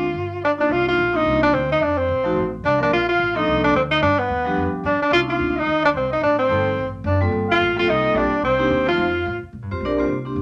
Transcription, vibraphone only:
0.58 0.95 A#3 medium
0.58 0.95 D4 medium
0.58 0.95 D#4 medium
0.58 0.95 F4 medium
1.13 1.50 A#3 medium
1.13 1.50 C4 medium
1.13 1.51 D4 medium
1.13 1.50 D#4 medium
1.13 1.51 F4 medium
2.24 2.34 F3 medium
2.24 2.34 A3 medium
2.24 2.35 C4 medium
2.24 2.35 D#4 medium
2.24 2.35 F#4 medium
2.79 2.89 F3 medium
2.79 2.89 A#3 medium
2.79 2.89 C4 medium
2.79 2.90 D4 medium
2.79 2.90 A#4 medium
3.35 3.71 F3 medium
3.35 3.71 A#3 medium
3.35 3.72 C4 medium
3.35 3.72 D4 medium
3.35 3.72 A4 medium
4.45 4.82 F3 medium
4.45 4.82 G3 medium
4.45 4.82 B3 medium
4.45 4.82 D4 medium
4.45 4.82 G4 medium
5.11 5.26 A3 medium
5.11 5.26 B3 soft
5.11 5.26 C#4 medium
5.11 5.26 D4 medium
5.11 5.26 E4 medium
5.27 5.52 A#3 medium
5.27 5.52 C4 medium
5.27 5.53 D4 medium
5.27 5.52 D#4 medium
5.27 5.53 F4 medium
6.50 6.65 G3 medium
6.50 6.65 A3 medium
6.50 6.65 C4 medium
6.50 6.65 D#4 medium
6.50 6.65 A4 medium
7.21 7.58 G3 medium
7.21 7.58 A#3 medium
7.21 7.58 C4 medium
7.21 7.58 F4 medium
7.21 7.58 A4 medium
7.76 8.13 G3 medium
7.76 8.13 A#3 medium
7.76 8.13 C4 medium
7.76 8.13 F4 medium
7.76 8.14 A4 medium
8.14 8.30 G3 medium
8.14 8.30 A#3 medium
8.14 8.30 C4 medium
8.14 8.30 F4 medium
8.14 8.30 G4 medium
8.58 8.85 A#3 medium
8.58 8.85 C4 medium
8.58 8.86 D4 medium
8.58 8.85 D#4 medium
8.58 8.86 G4 medium
8.87 8.97 F3 medium
8.87 8.97 A3 medium
8.87 8.97 C4 medium
8.87 8.97 D#4 medium
8.87 8.98 C5 medium
9.71 9.82 C4 medium
9.71 9.82 F4 medium
9.71 9.82 G4 medium
9.71 9.82 C5 medium
9.85 9.97 D4 medium
9.85 9.97 G4 medium
9.85 10.00 A#4 medium
9.85 9.99 D5 medium
9.97 10.08 A#3 medium
9.97 10.08 C4 medium
9.97 10.07 D4 medium
9.97 10.10 F4 medium
9.97 10.08 G4 medium
9.97 10.09 C5 medium
10.25 10.42 A#3 medium
10.25 10.42 C4 medium
10.25 10.42 D4 medium
10.25 10.42 G4 medium

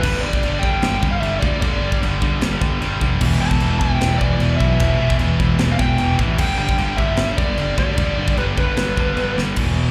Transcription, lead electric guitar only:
0.00 0.22 B4 loud
0.21 0.63 D5 loud
0.59 1.07 G5 loud
1.11 1.20 F5 medium
1.20 1.40 E5 medium
1.40 1.60 D5 medium
1.61 1.99 D5 medium
3.41 3.79 A5 loud
3.80 4.17 G5 loud
4.18 4.57 D5 medium
4.58 5.15 E5 medium
5.72 5.79 F5 medium
5.79 6.16 G5 loud
6.39 6.57 G5 loud
6.58 7.00 G5 loud
6.97 7.37 E5 loud
7.38 7.78 D5 medium
7.79 8.34 D5 loud
8.38 8.44 B4 medium
8.58 9.34 B4 medium

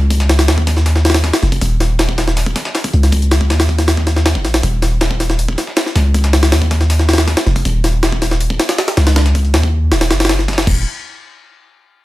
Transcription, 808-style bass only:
0.00 0.50 C#2 medium
0.48 1.32 D#2 medium
1.43 1.60 F1 loud
1.62 2.54 D#1 loud
2.94 3.52 C#2 medium
3.50 4.37 D#2 medium
4.35 4.46 F1 medium
4.45 4.62 A#1 medium
4.63 5.56 D#1 loud
5.96 6.54 C#2 medium
6.52 7.36 D#2 medium
7.47 7.63 F1 loud
7.65 8.58 D#1 loud
8.97 9.55 C#2 medium
9.54 9.93 D#2 medium
9.92 10.12 D#1 loud
10.11 10.66 F#1 medium
10.67 10.85 D#1 loud

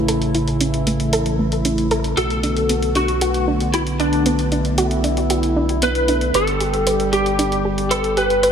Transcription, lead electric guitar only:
2.17 2.92 A4 loud
2.96 3.44 F#4 medium
3.74 3.81 E4 loud
4.00 4.48 D4 loud
5.83 6.37 B4 loud
6.35 7.12 A4 loud
7.13 7.61 G4 medium
7.91 8.15 A4 medium
8.17 8.51 B4 loud

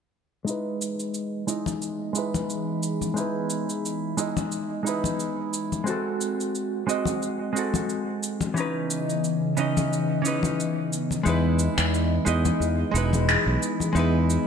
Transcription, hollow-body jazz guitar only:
0.45 1.43 G#3 medium
0.45 1.44 D#4 medium
0.49 1.46 E4 medium
0.49 1.46 B4 medium
1.47 2.12 G#3 medium
1.47 2.12 D#4 medium
1.47 2.13 E4 medium
1.47 2.13 D#5 medium
2.13 3.12 G#3 medium
2.13 3.13 D#4 medium
2.13 3.14 E4 medium
2.19 3.15 B4 medium
3.14 4.13 G#3 medium
3.14 4.14 D#4 medium
3.18 4.15 E4 medium
3.18 4.16 B4 medium
4.17 4.81 G#3 medium
4.17 4.82 D#4 medium
4.17 4.82 E4 medium
4.17 4.83 D#5 medium
4.83 5.82 G#3 medium
4.83 5.83 D#4 medium
4.87 5.84 E4 medium
4.87 5.85 B4 medium
5.84 6.83 G#3 medium
5.84 6.84 C4 medium
5.84 6.85 F#4 medium
5.90 6.86 A4 medium
6.87 7.51 G#3 medium
6.87 7.51 C4 medium
6.87 7.52 F#4 medium
6.87 7.52 D#5 medium
7.53 8.51 G#3 medium
7.53 8.52 C4 medium
7.53 8.53 F#4 medium
7.59 8.54 A4 medium
8.54 9.53 E3 medium
8.54 9.54 C#4 medium
8.54 9.54 D#4 medium
8.60 9.56 B4 medium
9.57 10.21 E3 medium
9.57 10.21 C#4 medium
9.57 10.22 D#4 medium
9.57 10.22 D#5 medium
10.22 11.21 E3 medium
10.22 11.22 C#4 medium
10.26 11.23 D#4 medium
10.26 11.24 B4 medium
11.23 12.22 G#3 medium
11.23 12.23 D#4 medium
11.23 12.24 E4 medium
11.29 12.25 B4 medium
12.25 12.90 G#3 medium
12.25 12.90 D#4 medium
12.25 12.91 E4 medium
12.25 12.91 D#5 medium
12.91 13.90 G#3 medium
12.91 13.92 D#4 medium
12.96 13.93 E4 medium
12.96 13.94 B4 medium
13.93 14.46 G#3 medium
13.93 14.46 D#4 medium
13.97 14.46 E4 medium
13.97 14.46 B4 medium

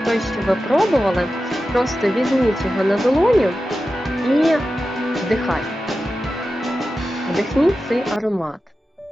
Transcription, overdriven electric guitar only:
0.05 0.22 A2 medium
0.05 0.23 E3 medium
0.05 0.23 A3 medium
0.23 0.39 A2 medium
0.23 0.41 E3 medium
0.23 0.41 A3 medium
0.40 0.58 A2 loud
0.40 0.59 E3 loud
0.40 0.59 A3 loud
0.59 0.76 A2 loud
0.59 0.78 E3 medium
0.59 0.78 A3 medium
0.77 0.95 A2 medium
0.77 0.96 E3 medium
0.77 0.97 A3 medium
0.96 1.13 A2 medium
0.96 1.14 E3 medium
0.96 1.14 A3 medium
1.14 1.31 E2 loud
1.14 1.32 B2 loud
1.14 1.33 E3 loud
1.32 1.48 E2 medium
1.32 1.49 B2 medium
1.32 1.50 E3 loud
1.49 1.67 E2 medium
1.49 1.67 B2 medium
1.49 1.69 E3 medium
1.67 1.84 E2 medium
1.67 1.86 B2 medium
1.67 1.87 E3 medium
1.86 2.03 E2 medium
1.86 2.04 B2 loud
1.86 2.05 E3 loud
2.05 2.22 E2 loud
2.05 2.22 B2 medium
2.05 2.23 E3 loud
2.23 2.40 E2 medium
2.23 2.41 B2 medium
2.23 2.42 E3 medium
2.41 2.59 E2 medium
2.41 2.60 B2 medium
2.41 2.60 E3 medium
2.60 2.77 E2 loud
2.60 2.78 B2 loud
2.60 2.79 E3 loud
2.78 2.94 E2 medium
2.78 2.95 B2 medium
2.78 2.96 E3 loud
2.95 3.13 E2 medium
2.95 3.14 B2 medium
2.95 3.14 E3 medium
3.14 3.31 E2 medium
3.14 3.32 B2 medium
3.14 3.33 E3 medium
3.32 3.48 E2 loud
3.32 3.48 B2 loud
3.32 3.49 E3 loud
3.49 3.66 E2 loud
3.49 3.66 B2 loud
3.49 3.67 E3 loud
3.67 3.84 E2 medium
3.67 3.84 B2 medium
3.67 3.85 E3 medium
3.85 4.03 E2 medium
3.85 4.03 B2 medium
3.85 4.04 E3 medium
4.05 4.21 B2 loud
4.05 4.22 F#3 loud
4.05 4.23 B3 loud
4.22 4.40 B2 medium
4.22 4.41 F#3 loud
4.22 4.42 B3 loud
4.41 4.57 B2 medium
4.41 4.58 F#3 medium
4.41 4.59 B3 medium
4.58 4.76 B2 medium
4.58 4.77 F#3 medium
4.58 4.77 B3 medium
4.77 4.94 B2 loud
4.77 4.95 F#3 loud
4.77 4.95 B3 loud
4.95 5.13 B2 medium
4.95 5.13 F#3 medium
4.95 5.14 B3 medium
5.14 5.31 B2 medium
5.14 5.32 F#3 medium
5.14 5.33 B3 medium
5.32 5.49 B2 medium
5.32 5.50 F#3 medium
5.32 5.50 B3 loud
5.52 5.68 A2 loud
5.52 5.69 E3 loud
5.52 5.70 A3 loud
5.69 5.86 A2 medium
5.69 5.88 E3 loud
5.69 5.88 A3 loud
5.87 6.05 A2 medium
5.87 6.06 E3 medium
5.87 6.07 A3 loud
6.07 6.23 A2 medium
6.07 6.23 E3 medium
6.07 6.24 A3 medium
6.24 6.41 E2 loud
6.24 6.43 B2 loud
6.24 6.43 E3 loud
6.43 6.60 E2 medium
6.43 6.61 B2 loud
6.43 6.61 E3 medium
6.62 6.77 E2 medium
6.62 6.78 B2 medium
6.62 6.79 E3 medium
6.78 6.95 E2 medium
6.78 6.96 B2 loud
6.78 6.96 E3 medium
6.96 7.32 E2 loud
6.96 7.33 B2 loud
6.96 7.33 E3 loud
7.32 7.50 F#2 medium
7.32 7.50 C#3 loud
7.32 7.51 F#3 medium
7.50 7.69 E2 medium
7.50 7.69 B2 medium
7.50 7.69 E3 medium
7.69 8.16 F#2 medium
7.69 8.16 C#3 loud
7.69 8.16 F#3 loud

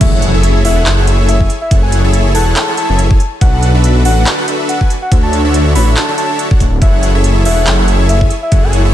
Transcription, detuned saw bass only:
0.01 0.66 F#1 loud
0.65 0.85 E1 medium
0.86 1.49 F#1 loud
1.71 2.36 F#1 loud
2.35 2.55 E1 medium
2.89 3.19 F#1 loud
3.41 4.07 B1 loud
4.05 4.25 A1 medium
5.12 5.77 D2 loud
5.75 5.95 A1 medium
6.60 6.80 D1 medium
6.82 7.47 F#1 loud
7.46 7.65 E1 medium
7.67 8.30 F#1 loud
8.52 8.94 F#1 loud

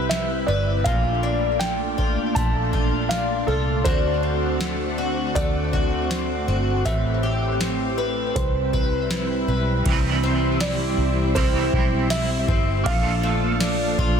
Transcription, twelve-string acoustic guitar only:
0.00 0.85 C3 medium
0.00 0.93 C4 medium
0.00 0.47 B4 medium
0.11 0.86 E4 soft
0.48 0.93 B4 medium
0.86 3.86 A#2 medium
0.86 1.97 F4 medium
1.23 3.10 D4 medium
1.60 2.35 A3 soft
1.98 2.72 F4 medium
2.36 4.60 A3 medium
2.73 3.47 F4 medium
3.10 4.23 D4 medium
3.48 3.85 F4 medium
3.85 6.85 D3 medium
3.85 4.97 F#4 medium
4.23 6.10 C4 medium
4.60 5.35 A3 medium
4.98 5.72 F#4 medium
5.35 6.93 A3 medium
5.73 6.47 F#4 medium
6.11 7.60 C4 medium
6.48 6.93 F#4 medium
6.86 8.36 A2 medium
6.86 7.97 B4 medium
7.23 9.10 G4 medium
7.61 8.76 C4 medium
7.98 8.73 B4 medium
8.73 9.48 B4 medium
9.10 10.60 E4 soft
9.48 10.26 B4 soft
10.23 12.47 C4 medium
10.61 11.34 E4 medium
11.36 12.09 E4 medium
12.11 12.93 E4 medium
12.48 12.93 C4 medium
13.23 14.20 A3 medium
13.61 14.20 D4 medium
13.99 14.20 F4 medium

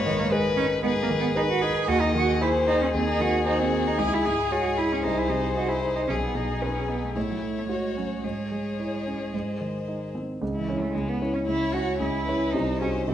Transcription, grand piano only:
0.00 0.80 G#2 medium
0.06 0.48 D#3 medium
0.32 0.55 G#4 medium
0.32 0.55 B4 medium
0.57 0.99 D#4 soft
0.84 1.85 G#2 medium
1.10 1.52 D#3 medium
1.36 1.60 G#4 medium
1.36 1.60 B4 soft
1.63 1.89 D#4 soft
1.88 2.90 D#2 medium
2.15 2.56 D#3 medium
2.41 2.64 G#4 soft
2.41 2.65 C5 medium
2.68 3.09 D#4 soft
2.95 3.96 D#2 soft
3.20 3.62 D#3 soft
3.46 3.69 G#4 soft
3.46 3.70 C5 soft
3.72 3.99 D#4 soft
3.99 5.01 C#2 medium
4.26 4.68 G#2 soft
4.51 4.75 G#4 soft
4.51 4.75 C#5 soft
4.77 5.04 E4 soft
5.05 6.07 C2 soft
5.29 5.72 C3 soft
5.56 5.81 G#4 soft
5.56 5.81 D#5 soft
5.83 6.10 D#4 soft
6.10 7.12 B1 soft
6.35 6.78 B2 soft
6.62 6.86 G#4 soft
6.62 6.86 B4 soft
6.88 7.15 D#4 soft
7.16 8.20 A2 soft
7.42 7.85 A3 soft
7.69 7.94 F#4 soft
7.69 7.94 C#5 soft
7.97 8.24 C#4 soft
8.24 9.30 G#2 soft
8.51 8.95 G#3 soft
8.79 9.03 E4 soft
8.79 9.04 C#5 soft
9.07 9.33 C#4 soft
9.34 10.38 G#2 soft
9.61 10.03 D#3 soft
9.88 10.12 D#4 soft
9.88 10.12 D#5 soft
10.15 10.42 C4 soft
10.41 10.67 C#2 soft
10.41 10.67 C#3 soft
10.68 10.92 C#4 soft
10.68 10.92 E4 soft
10.68 10.93 C#5 soft
10.95 11.21 C#2 soft
10.95 11.20 C#3 soft
11.21 11.45 C#4 soft
11.21 11.45 E4 soft
11.21 11.45 C#5 soft
11.48 11.73 C#2 soft
11.48 11.73 C#3 soft
11.74 11.98 C#4 soft
11.74 11.98 E4 soft
11.74 11.98 C#5 soft
12.00 12.26 C#2 soft
12.00 12.26 C#3 soft
12.28 12.51 C#4 soft
12.28 12.52 E4 soft
12.28 12.52 C#5 soft
12.54 12.80 C2 soft
12.54 12.80 C3 soft
12.81 13.04 D#4 soft
12.81 13.04 F#4 soft
12.81 13.05 G#4 soft
13.08 13.14 C2 soft
13.08 13.14 C3 soft

